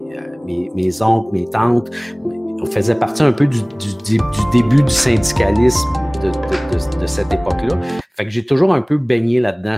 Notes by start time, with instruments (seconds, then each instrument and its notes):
Already playing: string section D3 E3 C4, grand piano G4
0.10 closed hi-hat
0.30 closed hi-hat
0.49 closed hi-hat
0.69 closed hi-hat
0.88 closed hi-hat
1.07 string section F2 C3 A3, grand piano F4, closed hi-hat
1.27 grand piano G4, closed hi-hat
1.47 closed hi-hat
1.66 closed hi-hat
1.85 closed hi-hat
2.05 closed hi-hat
2.25 grand piano F4, closed hi-hat
2.44 grand piano E4, closed hi-hat
2.63 string section A#2 G3, grand piano G4, closed hi-hat
2.83 grand piano E4, closed hi-hat
3.02 closed hi-hat
3.22 closed hi-hat
3.41 closed hi-hat
3.61 closed hi-hat
3.71 closed hi-hat
3.80 closed hi-hat
4.00 closed hi-hat
4.19 808-style bass D1, string section D3 C4 F4, felt piano D3, grand piano D6, kick, closed hi-hat
4.38 808-style bass D1, felt piano F3, grand piano C6, kick, closed hi-hat
4.58 felt piano A3, closed hi-hat
4.77 felt piano C4, closed hi-hat
4.87 808-style bass D1, kick
4.97 felt piano D4, clap, closed hi-hat
5.07 808-style bass A2
5.17 808-style bass D1, felt piano D3, kick, closed hi-hat
5.36 808-style bass D2, felt piano F3, grand piano A#5, kick, closed hi-hat
5.56 grand piano A5, closed hi-hat
5.65 808-style bass A1
5.75 808-style bass C2, felt piano D3, string section E3 D4, grand piano C6, closed hi-hat
5.94 felt piano E3, grand piano G5, closed hi-hat
6.14 felt piano G3, closed hi-hat
6.34 felt piano C4, closed hi-hat
6.43 cross-stick
6.53 felt piano D4, clap, closed hi-hat
6.72 808-style bass C2, felt piano D3, kick, closed hi-hat
6.92 felt piano E3, closed hi-hat
7.11 open hi-hat
7.31 808-style bass F1, felt piano F2, string section F3 A4, grand piano F5, kick, closed hi-hat
7.50 808-style bass F1, felt piano C3, grand piano G5, kick, closed hi-hat
7.70 808-style bass F2, felt piano F3, closed hi-hat
7.89 felt piano A3, closed hi-hat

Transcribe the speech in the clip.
mes, mes, oncles, mes tantes, on faisait partie un peu du, début du syndicalisme de, cette époque-là. Fait que j'ai toujours un peu baigné là-dedans.